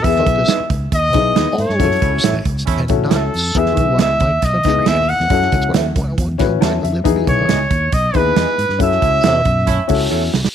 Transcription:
<<
  \new Staff \with { instrumentName = "Trumpet" } { \time 4/4 \key e \major \tempo 4 = 137 e''4. r8 dis''4. cis''8~ | cis''4. r4. a'4 | e''4 e''4 dis''4 e''8 fis''8~ | fis''4 r2. |
r8 cis''4. dis''8 b'4. | e''2. r4 | }
  \new Staff \with { instrumentName = "Clean electric guitar" } { \time 4/4 \key e \major r4 <dis' gis' b' dis''>8 r4. <dis' gis' b' dis''>8 r8 | r4 <e' a' cis'' e''>8 r4. <e' a' cis'' e''>8 r8 | r4 <b e' gis' dis''>8 r4. <b e' gis' dis''>8 r8 | r4 <e' a' cis'' e''>8 r4. <e' a' cis'' e''>8 r8 |
r4 <b e' gis' dis''>8 r4. <b e' gis' dis''>8 r8 | r4 <e' a' cis'' e''>8 r4. <e' a' cis'' e''>8 r8 | }
  \new Staff \with { instrumentName = "Grand piano" } { \time 4/4 \key e \major << { r1 | r1 | r1 | r2. a''8 e''8 |
r1 | r1 | } \\ { <b e' gis'>4 r4. <b dis' e' gis'>4 r8 | <cis' e' fis' a'>4 r4. <cis' e' fis' a'>4 r8 | <b e' gis'>4 r4. <b dis' e' gis'>4 r8 | <cis' e' fis' a'>4 r4. <cis' e' fis' b'>4 r8 |
<b dis' e' gis'>4 r4. <b dis' e' gis'>4 r8 | <cis' e' fis' a'>4 r4. <cis' e' fis' a'>4 r8 | } >> }
  \new Staff \with { instrumentName = "Horn section" } { \time 4/4 \key e \major r1 | r8 <a cis' e'>16 r4 r16 <a cis' e'>8 r4. | r1 | r1 |
r1 | r8 <a cis' e'>16 r4 r16 <a cis' e'>8 r4. | }
  \new Staff \with { instrumentName = "Fingered electric bass" } { \clef bass \time 4/4 \key e \major e,8 b,,8 r8 cis,8 dis,8 b,,8 dis,16 r16 gis,16 g,16 | fis,8 cis,8 a,,8 cis,8 e,8 a,,8 cis,8 f,8 | e,8 b,,8 cis,8 dis,8 b,,8 cis,8 dis,8. e,16 | fis,8 cis,8 dis,8 cis,8 e,8 a,,8 e,8 f,8 |
e,8 b,,8 cis,8 dis,8 b,,8 dis,8 e,16 r16 gis,16 g,16 | fis,8 cis,8 e,8 fis,4 cis,8 e,8 c,8 | }
  \new DrumStaff \with { instrumentName = "Drums" } \drummode { \time 4/4 <hh bd>16 sn16 <hh bd>8 <hh sn>8 <hh bd>8 <hh bd>8 <hh bd sn>8 <hh sn>8 hh16 sn16 | <hh bd>16 sn16 <hh bd>8 <hh sn>8 <hh bd>8 <hh bd>8 <hh bd>8 <hh sn>8 hho8 | <hh bd>16 sn16 <hh bd>8 <hh sn>8 <hh bd>8 <hh bd>8 <hh bd sn>8 <hh sn>8 hho16 sn16 | <hh bd>16 sn16 <hh bd>8 <hh sn>8 <hh bd>8 <hh bd>8 <hh bd sn>8 <hh sn>8 hh8 |
<hh bd>8 <hh bd>8 <hh sn>8 <hh bd>8 <hh bd>8 <hh bd>8 <hh sn>8 hh16 sn16 | <hh bd>16 sn16 <hh bd>8 <hh sn>8 <hh bd>8 <hh bd>8 <hh bd>8 r8 sn16 sn16 | }
>>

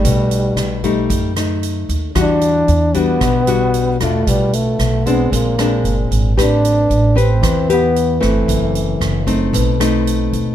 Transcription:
<<
  \new Staff \with { instrumentName = "Nylon-string guitar" } { \time 4/4 \key b \phrygian \tempo 4 = 114 << { <g a ees'>4. <g a dis'>4 <a dis'>4. | <g d' fis'>4 r8 <g d' fis'>4 <g d' fis'>4 <a d' f'>8~ | <a d' f'>4. <aes c' d'>4 <aes c' d'>4. | <c' g' b'>4 r8 <c' g' b'>4 <g' b'>4 <e a c'>8~ |
<e a c'>4. <a c' ees'>4 <a c' dis'>4. | } \\ { b,2 r2 | e2 b,2 | b,2 bes,2 | a2 e2 |
fis,2 b,2 | } >> }
  \new Staff \with { instrumentName = "Trombone" } { \time 4/4 \key b \phrygian g4. r2 r8 | d'4. b2 a8 | g8 a4 b8 bes4. r8 | d'4. c'4 b4 a8~ |
a4. r2 r8 | }
  \new Staff \with { instrumentName = "Upright bass" } { \clef bass \time 4/4 \key b \phrygian b,,4 b,,4 fis,4. dis,8 | e,4 e,4 b,,4. e,8 | b,,4 b,,4 bes,,4 g,,8 aes,,8 | a,,4 a,,4 e,4. g,,8 |
fis,,4 fis,,4 b,,4. dis,8 | }
  \new DrumStaff \with { instrumentName = "Drums" } \drummode { \time 4/4 <hh bd>8 hh8 <hh ss>8 <hh bd>8 <hh bd>8 <hh ss>8 hh8 <hh bd>8 | <hh bd ss>8 hh8 hh8 <hh bd>8 <hh bd ss>8 hh8 hh8 <hh bd ss>8 | <hh bd>8 hh8 <hh ss>8 <hh bd>8 <hh bd>8 <hh ss>8 hh8 <hh bd>8 | <hh bd ss>8 hh8 hh8 <hh bd>8 <hh bd ss>8 hh8 hh8 <hh bd ss>8 |
<hh bd>8 hh8 <hh ss>8 <hh bd>8 <hh bd>8 <hh ss>8 hh8 <hh bd>8 | }
>>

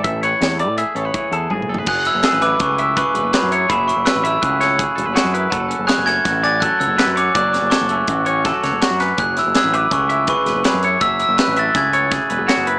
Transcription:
<<
  \new Staff \with { instrumentName = "Glockenspiel" } { \time 5/4 \key fis \minor \tempo 4 = 164 r1 r4 | fis'''8 e'''8 e'''8 d'''8 cis'''4 cis'''2 | b''8 cis'''8 e'''8 e'''8 fis'''2~ fis'''8 r8 | r4 fis'''8 gis'''4 a'''8 fis'''8 e'''4 d'''8 |
fis'''8 d'''8 cis'''2. r4 | fis'''8 e'''8 e'''8 d'''8 cis'''4 cis'''2 | e'''8 e'''8 fis'''8 a'''8 gis'''2~ gis'''8 r8 | }
  \new Staff \with { instrumentName = "Clean electric guitar" } { \time 5/4 \key fis \minor e''8 cis''4 d''8 e''8 cis''4 a'8 gis'4 | r4 gis'8 b'4 e''8 b'4 b'8 cis''8 | e''4 b'8 e''4 cis''8 r4 fis'8 b'8 | a'4 gis'8 a'4 d''8 a'4 b'8 cis''8 |
d''4 a'8 r4 cis''8 a'4 fis'8 b'8 | r4 gis'8 b'4 e''8 b'4 b'8 cis''8 | e''4 b'8 e''4 cis''8 r4 fis'8 b'8 | }
  \new Staff \with { instrumentName = "Clean electric guitar" } { \time 5/4 \key fis \minor << { <e' a'>8 b'4. gis'8 a'16 b'8. gis'4 a'16 b'16 | gis'8 e'8 a'16 b'16 e'8 gis'8 e'8 gis'8 b'8 gis'8 e'8 | gis'8 e'8 b'8 e'8 gis'8 e'8 gis'8 a'16 b'16 gis'8 e'8 | fis'8 cis'8 cis''8 cis'8 fis'8 cis'8 fis'8 cis''8 fis'8 cis'8 |
fis'8 cis'8 cis''8 cis'8 fis'8 cis'8 e'16 fis'16 cis''8 fis'8 cis'8 | gis'8 e'8 b'8 e'8 gis'8 e'8 gis'8 b'8 gis'8 e'8 | gis'8 e'8 b'8 e'8 gis'8 e'8 gis'8 b'8 gis'8 e'8 | } \\ { a,4. a4. e4 a,4 | fis4. a4. cis4 fis4 | fis4. a4. cis4 fis4 | fis4. a4. fis4 fis4 |
fis4. a4. fis4 fis4 | fis4. a4. cis4 fis4 | fis4. a4. cis4 fis4 | } >> }
  \new Staff \with { instrumentName = "Picked electric bass" } { \clef bass \time 5/4 \key fis \minor a,,4 e,8. a,8 r16 a,,8 r8 e,8 gis,,8 fis,,8 | fis,,8. fis,,16 r16 a,,8. cis,4. e,,16 fis,,16 r16 fis,8. | fis,,8. fis,,16 r16 a,,8. cis,4. e,,16 fis,,16 r16 fis,8. | fis,,8. fis,,16 r16 fis,,8. a,,4. cis,16 fis,,16 r16 fis,8. |
fis,,8. fis,,16 r16 fis,,8. a,,4. cis,16 fis,,16 r16 fis,8. | fis,,8. fis,,16 r16 a,,8. cis,4. e,,16 fis,,16 r16 fis,8. | fis,,8. fis,,16 r16 a,,8. cis,4. e,,16 fis,,16 r16 fis,,8. | }
  \new DrumStaff \with { instrumentName = "Drums" } \drummode { \time 5/4 <hh bd>8 hh8 <hh sn>8 hh8 hh8 hh8 <hh bd>8 hh8 \tuplet 3/2 { tommh8 toml8 tomfh8 } | <cymc bd>8 hh8 <hh sn>8 hh8 <hh bd>8 hh8 <hh bd>8 hh8 <hh sn>8 hh8 | <hh bd>8 hh8 <hh sn>8 hh8 <hh bd>8 <hh sn>8 <hh bd>8 hh8 <hh sn>8 hh8 | <hh bd>8 hh8 <hh sn>8 <hh sn>8 <hh bd sn>8 hh8 <hh bd>8 hh8 <hh sn>8 hh8 |
<hh bd>8 <hh sn>8 <hh sn>8 hh8 <hh bd>8 hh8 <hh bd sn>8 <hh sn>8 <hh sn>8 <hh sn>8 | <hh bd>8 <hh sn>8 <hh sn>8 hh8 <hh bd>8 hh8 <hh bd>8 <hh sn>8 <hh sn>8 hh8 | <hh bd>8 hh8 <hh sn>8 hh8 <hh bd sn>8 hh8 <hh bd sn>8 hh8 <hh sn>8 hh8 | }
>>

